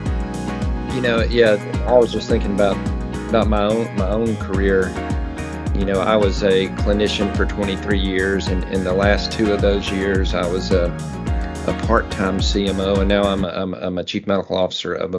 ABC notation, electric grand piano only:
X:1
M:4/4
L:1/16
Q:1/4=107
K:Ebm
V:1 name="Electric grand piano"
[^G,=B,D^D^F]3 [G,B,_D^DF]12- [G,B,_D^DF] | [^G,=B,D^D^F]3 [G,B,_D^DF]12- [G,B,_D^DF] | [G,B,DEF]3 [G,B,DEf]12- [G,B,DEf] | [G,B,DEf]3 [G,B,DEf]12- [G,B,DEf] |
[G,B,DEf]3 [G,B,DEf]12- [G,B,DEf] | [G,B,DEf]3 [G,B,DEf]12- [G,B,DEf] |]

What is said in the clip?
You know, yeah, I was just thinking about about my own my own career. You know, I was a clinician for 23 years, and in the last two of those years, I was a a part-time CMO, and now I'm a, I'm, I'm a chief medical officer of a,